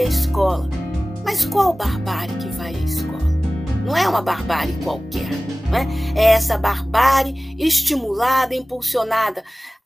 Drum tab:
CC |------------------------|------------------------|------------------------|x-----------------------|
HH |x--x--x--x--x--x--x--x--|x--x--x--x--x--x--x--x--|x--x--x--x--------------|------------------------|
SD |r--------r--------r-----|------r--------r--------|r--------r--o-o---o-o-o-|------------------------|
BD |o--------o--o--------o--|o--------o--o--------o--|o--------o--o-----------|o-----------------------|

CC |------------------------|
HH |------------------------|
SD |------------------------|
BD |------------------------|